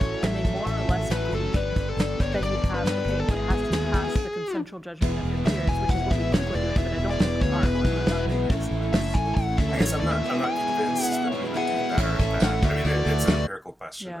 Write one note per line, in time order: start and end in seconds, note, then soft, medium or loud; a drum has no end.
0.00 0.14 A1 medium
0.00 0.43 A2 medium
0.00 0.43 E3 medium
0.00 0.12 F#3 soft
0.00 0.46 A3 medium
0.00 0.12 A3 medium
0.00 0.44 C#4 medium
0.00 0.12 C#4 medium
0.00 0.44 A4 medium
0.00 0.23 C#5 medium
0.00 kick medium
0.00 closed hi-hat medium
0.04 0.11 A4 medium
0.12 0.24 F#3 soft
0.12 0.24 A3 soft
0.12 0.24 C#4 soft
0.12 0.23 A4 soft
0.22 0.58 A1 medium
0.22 0.34 A2 medium
0.22 0.35 E3 medium
0.22 0.35 F#3 medium
0.22 0.35 A3 medium
0.22 0.35 C#4 medium
0.22 0.64 E5 medium
0.22 snare loud
0.22 closed hi-hat medium
0.26 0.33 A4 medium
0.34 0.44 F#3 soft
0.34 0.45 A3 soft
0.34 0.45 C#4 soft
0.34 0.45 A4 soft
0.45 1.08 A2 medium
0.45 1.09 E3 medium
0.45 0.55 F#3 medium
0.45 0.56 A3 medium
0.45 0.56 C#4 medium
0.45 0.55 A4 medium
0.45 kick medium
0.45 closed hi-hat medium
0.56 0.64 F#3 soft
0.56 0.66 A3 soft
0.56 0.66 C#4 soft
0.56 0.67 A4 medium
0.65 0.84 A1 medium
0.65 0.77 F#3 medium
0.65 0.77 A3 medium
0.65 0.78 C#4 medium
0.65 0.76 A4 medium
0.65 1.11 E5 medium
0.65 closed hi-hat medium
0.78 1.01 F#3 soft
0.78 1.00 A3 soft
0.78 0.99 C#4 soft
0.78 0.98 A4 soft
0.89 1.06 A1 medium
0.89 kick medium
0.89 closed hi-hat medium
0.99 1.09 F#3 soft
0.99 1.10 A3 soft
0.99 1.10 C#4 soft
0.99 1.10 A4 soft
1.10 1.27 A1 medium
1.10 1.32 A2 medium
1.10 1.32 E3 medium
1.10 1.30 F#3 medium
1.10 1.31 A3 medium
1.10 1.32 C#4 medium
1.10 1.33 A4 medium
1.10 1.31 B4 medium
1.10 snare loud
1.10 closed hi-hat medium
1.31 1.49 F#1 medium
1.31 1.52 F#3 soft
1.31 1.54 A3 soft
1.31 1.54 C#4 medium
1.31 1.54 A4 medium
1.31 1.55 A4 medium
1.31 closed hi-hat soft
1.53 1.72 G1 medium
1.53 2.17 G2 medium
1.53 2.18 D3 medium
1.53 1.74 G3 medium
1.53 1.75 B3 medium
1.53 1.75 D4 medium
1.53 2.17 G4 medium
1.53 1.76 A4 medium
1.53 1.88 B4 medium
1.53 kick medium
1.53 closed hi-hat medium
1.75 1.93 G1 medium
1.75 1.86 G3 medium
1.75 1.87 B3 medium
1.75 1.86 D4 medium
1.75 1.85 A4 medium
1.75 kick medium
1.75 closed hi-hat medium
1.86 1.97 B3 soft
1.86 1.98 D4 soft
1.86 1.97 A4 soft
1.86 2.21 A4 medium
1.97 2.14 G1 medium
1.97 2.17 G3 medium
1.97 2.19 B3 medium
1.97 2.20 D4 medium
1.97 2.20 A4 medium
1.97 snare loud
1.97 closed hi-hat medium
2.18 2.37 G1 medium
2.18 2.83 G2 medium
2.18 2.83 D3 medium
2.18 2.30 G3 medium
2.18 2.30 B3 medium
2.18 2.31 D4 medium
2.18 2.83 G4 medium
2.18 2.29 A4 medium
2.18 2.32 C#5 medium
2.18 kick medium
2.18 closed hi-hat medium
2.31 2.42 D4 soft
2.31 2.41 A4 soft
2.31 2.43 B4 medium
2.40 2.58 G1 medium
2.40 2.52 G3 medium
2.40 2.52 B3 medium
2.40 2.53 D4 medium
2.40 2.52 A4 medium
2.40 2.74 D5 medium
2.40 closed hi-hat medium
2.53 2.76 B3 soft
2.53 2.75 D4 soft
2.53 2.73 A4 soft
2.63 2.81 G1 medium
2.63 kick medium
2.63 closed hi-hat medium
2.74 2.85 B3 soft
2.74 2.85 D4 soft
2.74 2.85 A4 soft
2.74 3.19 B4 medium
2.84 3.02 G2 medium
2.84 3.27 G2 medium
2.84 3.27 D3 medium
2.84 3.05 G3 medium
2.84 3.07 B3 medium
2.84 3.07 D4 medium
2.84 3.28 G4 medium
2.84 3.07 A4 medium
2.84 snare loud
2.84 closed hi-hat medium
3.05 3.23 G1 medium
3.05 3.28 G3 medium
3.05 3.28 B3 medium
3.05 3.29 D4 medium
3.05 closed hi-hat medium
3.09 3.30 A4 medium
3.20 3.31 A4 medium
3.28 3.63 G#1 medium
3.28 3.49 G#3 medium
3.28 3.50 B3 medium
3.28 3.51 E4 medium
3.28 3.51 G#4 medium
3.28 4.60 G#4 medium
3.28 kick medium
3.28 closed hi-hat medium
3.50 3.61 G#3 medium
3.50 3.61 B3 medium
3.50 3.62 E4 medium
3.50 3.60 G#4 medium
3.50 kick medium
3.50 closed hi-hat medium
3.61 3.72 B3 soft
3.61 3.72 E4 soft
3.61 3.72 G#4 soft
3.70 4.06 D#2 medium
3.70 3.83 G#3 medium
3.70 3.83 B3 medium
3.70 3.83 E4 medium
3.70 snare loud
3.70 closed hi-hat medium
3.75 3.81 G#4 medium
3.83 3.94 B3 soft
3.83 3.94 E4 soft
3.83 3.93 G#4 medium
3.92 4.04 G#3 medium
3.92 4.05 B3 medium
3.92 4.13 G#4 medium
3.92 kick medium
3.92 closed hi-hat medium
3.96 4.06 E4 medium
3.96 4.03 G#4 medium
4.05 4.17 B3 soft
4.05 4.16 E4 soft
4.05 4.15 G#4 medium
4.16 kick medium
4.16 crash medium
5.01 5.21 E1 medium
5.01 6.09 E2 medium
5.01 6.09 B2 medium
5.01 5.13 E3 medium
5.01 6.10 G#3 medium
5.01 5.13 B3 medium
5.01 5.13 E4 medium
5.01 5.11 G#4 medium
5.01 kick loud
5.01 crash medium
5.12 5.36 B3 soft
5.12 5.35 E4 soft
5.12 5.33 G#4 medium
5.23 5.42 E1 medium
5.23 open hi-hat soft
5.34 5.44 B3 soft
5.34 5.46 E4 soft
5.34 5.45 G#4 soft
5.45 5.64 D2 medium
5.45 5.67 E3 medium
5.45 5.67 B3 medium
5.45 5.68 E4 medium
5.45 5.68 G#4 medium
5.45 5.68 E5 medium
5.45 snare loud
5.45 open hi-hat medium
5.67 5.86 E1 medium
5.67 5.79 E3 medium
5.67 5.79 B3 medium
5.67 5.78 E4 medium
5.67 5.90 G#5 medium
5.67 kick medium
5.67 open hi-hat medium
5.71 5.77 G#4 medium
5.78 6.01 B3 soft
5.78 6.00 E4 soft
5.78 5.98 G#4 medium
5.89 6.08 E1 medium
5.89 6.10 F#5 loud
5.89 kick medium
5.89 open hi-hat medium
5.99 6.10 B3 soft
5.99 6.11 E4 soft
5.99 6.11 G#4 medium
6.10 6.30 A1 medium
6.10 6.32 E2 medium
6.10 6.32 B2 medium
6.10 6.21 E3 medium
6.10 6.31 G#3 medium
6.10 6.22 B3 medium
6.10 6.21 E4 medium
6.10 6.20 G#4 medium
6.10 6.33 E5 medium
6.10 kick medium
6.10 open hi-hat medium
6.21 6.32 B3 soft
6.21 6.33 E4 soft
6.21 6.32 G#4 soft
6.32 6.51 E1 medium
6.32 6.74 E2 medium
6.32 6.74 B2 medium
6.32 6.52 E3 medium
6.32 6.76 G#3 medium
6.32 6.53 B3 medium
6.32 6.54 E4 medium
6.32 6.55 G#4 medium
6.32 6.55 C#5 medium
6.32 snare loud
6.32 open hi-hat medium
6.53 6.73 E1 medium
6.53 6.75 E3 medium
6.53 6.75 B3 medium
6.53 6.76 E4 medium
6.53 6.77 G#4 medium
6.53 6.77 D5 medium
6.53 open hi-hat medium
6.75 6.95 E1 medium
6.75 7.83 E2 medium
6.75 7.83 B2 medium
6.75 6.87 E3 medium
6.75 7.84 G#3 medium
6.75 6.87 B3 medium
6.75 6.87 E4 medium
6.75 6.85 G#4 medium
6.75 7.10 E5 medium
6.75 kick loud
6.75 open hi-hat medium
6.86 7.09 B3 soft
6.86 7.08 E4 soft
6.86 7.07 G#4 soft
6.97 7.16 E1 medium
6.97 open hi-hat medium
7.08 7.19 B3 soft
7.08 7.19 E4 soft
7.08 7.19 G#4 medium
7.08 7.42 D5 medium
7.08 snare soft
7.19 7.39 E1 medium
7.19 7.39 E3 medium
7.19 7.41 B3 medium
7.19 7.42 E4 medium
7.19 7.42 G#4 medium
7.19 snare loud
7.19 open hi-hat medium
7.41 7.60 D2 medium
7.41 7.52 E3 medium
7.41 7.53 B3 medium
7.41 7.53 E4 medium
7.41 7.51 G#4 medium
7.41 7.64 C#5 medium
7.41 kick medium
7.41 open hi-hat medium
7.52 7.75 B3 soft
7.52 7.74 E4 soft
7.52 7.74 G#4 medium
7.63 7.82 E1 medium
7.63 8.24 B4 medium
7.63 kick medium
7.63 open hi-hat medium
7.75 7.85 B3 soft
7.75 7.86 E4 soft
7.75 7.85 G#4 medium
7.84 8.04 B1 medium
7.84 8.04 E2 medium
7.84 8.05 B2 medium
7.84 7.96 E3 medium
7.84 8.05 G#3 medium
7.84 7.96 B3 medium
7.84 7.96 E4 medium
7.84 kick medium
7.84 open hi-hat medium
7.88 7.94 G#4 medium
7.96 8.07 B3 soft
7.96 8.07 E4 soft
7.96 8.06 G#4 medium
8.06 8.25 E1 medium
8.06 8.48 E2 medium
8.06 8.49 B2 medium
8.06 8.28 E3 medium
8.06 8.49 G#3 medium
8.06 8.29 B3 medium
8.06 8.29 E4 medium
8.06 8.29 G#4 medium
8.06 snare loud
8.06 open hi-hat medium
8.26 8.46 B1 medium
8.26 8.49 E3 medium
8.26 open hi-hat soft
8.31 8.50 B3 medium
8.31 8.51 E4 medium
8.31 8.52 G#4 medium
8.50 8.69 A1 medium
8.50 8.61 A2 medium
8.50 8.61 E3 medium
8.50 8.61 A3 medium
8.50 8.61 C#4 medium
8.50 8.61 E4 medium
8.50 8.59 A4 medium
8.50 kick loud
8.50 open hi-hat medium
8.60 8.84 A3 medium
8.60 8.83 C#4 medium
8.60 8.82 E4 medium
8.60 8.81 A4 medium
8.71 8.90 A1 medium
8.71 open hi-hat soft
8.82 8.94 A3 soft
8.82 8.94 C#4 medium
8.82 8.94 E4 medium
8.82 8.93 A4 soft
8.93 9.12 F#1 medium
8.93 9.15 A2 medium
8.93 9.16 E3 medium
8.93 9.14 A3 medium
8.93 9.14 C#4 medium
8.93 9.15 E4 medium
8.93 9.16 A4 medium
8.93 9.15 E5 medium
8.93 snare loud
8.93 open hi-hat medium
9.14 9.34 A1 medium
9.14 9.26 A3 medium
9.14 9.26 C#4 medium
9.14 9.26 E4 medium
9.14 9.24 A4 medium
9.14 9.35 G#5 loud
9.14 kick medium
9.14 open hi-hat soft
9.26 9.49 A3 soft
9.26 9.48 C#4 soft
9.26 9.47 E4 medium
9.26 9.47 A4 medium
9.35 9.55 A1 medium
9.35 9.58 F#5 loud
9.35 kick medium
9.35 open hi-hat medium
9.48 9.57 A3 soft
9.48 9.58 C#4 soft
9.48 9.59 E4 soft
9.48 9.59 A4 soft
9.57 9.77 D2 medium
9.57 9.78 A2 medium
9.57 9.79 E3 medium
9.57 9.69 A3 medium
9.57 9.69 C#4 medium
9.57 9.69 E4 medium
9.57 9.78 E5 medium
9.57 kick medium
9.57 open hi-hat medium
9.62 9.67 A4 medium
9.68 9.79 A3 soft
9.68 9.80 C#4 soft
9.68 9.80 E4 soft
9.68 9.80 A4 medium
9.78 9.99 A1 medium
9.78 9.91 A2 medium
9.78 9.91 E3 medium
9.78 9.91 A3 medium
9.78 9.91 C#4 medium
9.78 9.90 E4 medium
9.78 9.89 A4 medium
9.78 9.99 C#5 medium
9.78 snare loud
9.78 open hi-hat medium
9.90 10.00 A3 soft
9.90 10.02 C#4 soft
9.90 10.02 E4 soft
9.90 10.02 A4 soft
10.00 10.21 D#2 medium
10.00 10.23 A3 medium
10.00 10.24 C#4 medium
10.00 10.25 E4 medium
10.00 10.11 D5 medium
10.00 open hi-hat medium
10.05 10.25 A4 medium
10.12 10.43 E5 medium
10.23 11.30 E2 medium
10.23 11.30 B2 medium
10.23 10.35 E3 medium
10.23 11.31 G#3 loud
10.23 10.35 B3 medium
10.23 10.35 E4 medium
10.23 10.33 G#4 medium
10.34 10.57 B3 soft
10.34 10.57 E4 medium
10.34 10.56 G#4 medium
10.44 11.04 G#5 medium
10.57 10.67 B3 soft
10.57 10.67 E4 soft
10.57 10.67 G#4 medium
10.68 10.86 E3 medium
10.68 10.87 B3 medium
10.68 10.88 E4 medium
10.68 10.89 G#4 medium
10.87 10.99 E3 medium
10.87 10.99 B3 medium
10.87 11.00 E4 medium
10.87 10.98 G#4 medium
10.99 11.23 B3 medium
10.99 11.22 E4 medium
10.99 11.20 G#4 medium
11.04 11.27 F#5 medium
11.12 11.25 E5 medium
11.21 11.32 B3 soft
11.21 11.33 E4 medium
11.21 11.32 G#4 medium
11.27 11.43 C#5 medium
11.32 11.52 E2 medium
11.32 11.53 B2 medium
11.32 11.43 E3 medium
11.32 11.53 G#3 medium
11.32 11.43 B3 medium
11.32 11.44 E4 medium
11.32 11.43 G#4 medium
11.43 11.55 E4 medium
11.43 11.54 G#4 medium
11.43 11.55 B4 medium
11.47 11.54 B3 soft
11.53 11.95 E2 medium
11.53 11.95 B2 medium
11.53 11.65 E3 medium
11.53 11.96 G#3 medium
11.53 11.65 B3 medium
11.53 11.66 E4 medium
11.53 11.64 G#4 loud
11.57 11.88 G#4 medium
11.57 12.00 F#5 loud
11.65 11.76 B3 soft
11.65 11.77 E4 soft
11.65 11.76 G#4 medium
11.76 11.98 E3 medium
11.76 11.98 B3 medium
11.76 11.99 E4 medium
11.76 11.99 G#4 medium
11.95 12.17 A1 medium
11.95 12.19 A2 medium
11.95 12.20 E3 medium
11.95 12.17 A3 medium
11.95 12.60 E4 medium
11.95 12.40 E4 medium
11.95 12.61 A4 medium
11.95 12.40 A4 medium
11.95 12.61 C#5 medium
11.95 12.41 C#5 medium
11.95 12.61 E5 medium
11.95 kick loud
11.95 crash loud
11.95 crash medium
11.99 12.18 C#4 medium
11.99 12.19 E4 medium
11.99 12.20 A4 medium
11.99 12.43 E5 loud
12.19 12.38 A1 medium
12.19 12.40 A3 medium
12.19 12.41 C#4 medium
12.19 12.41 E4 medium
12.19 12.42 A4 medium
12.19 kick medium
12.19 crash medium
12.40 12.60 A1 medium
12.40 12.63 A2 medium
12.40 12.61 E3 medium
12.40 12.62 A3 medium
12.40 12.63 C#4 medium
12.40 12.63 E4 medium
12.40 12.64 A4 medium
12.40 12.64 F#5 loud
12.40 snare loud
12.40 tambourine loud
12.40 crash medium
12.51 12.60 E4 medium
12.51 12.61 A4 medium
12.51 12.61 E5 medium
12.61 12.82 D2 medium
12.61 13.47 D3 medium
12.61 12.82 E3 medium
12.61 12.83 A3 medium
12.61 13.48 D4 loud
12.61 13.32 E4 medium
12.61 12.85 E4 medium
12.61 13.48 F#4 medium
12.61 13.32 F#4 medium
12.61 13.48 D5 medium
12.61 13.32 D5 medium
12.61 12.85 E5 loud
12.61 kick loud
12.61 crash medium
12.65 12.85 F#4 medium
12.83 13.04 D2 medium
12.83 12.94 E3 medium
12.83 12.95 A3 medium
12.83 12.94 E4 medium
12.83 12.93 F#4 medium
12.83 13.48 D5 loud
12.83 crash medium
12.94 13.05 A3 soft
12.94 13.06 E4 medium
12.94 13.05 F#4 medium
13.05 13.25 D2 medium
13.05 13.27 E3 medium
13.05 13.27 A3 medium
13.05 13.28 E4 medium
13.05 13.28 F#4 medium
13.05 crash medium
13.27 13.47 D2 medium
13.27 13.48 D3 medium
13.27 13.47 E3 medium
13.27 13.48 A3 medium
13.27 13.48 E4 medium
13.27 13.48 F#4 medium
13.27 snare loud
13.27 tambourine medium
13.27 crash medium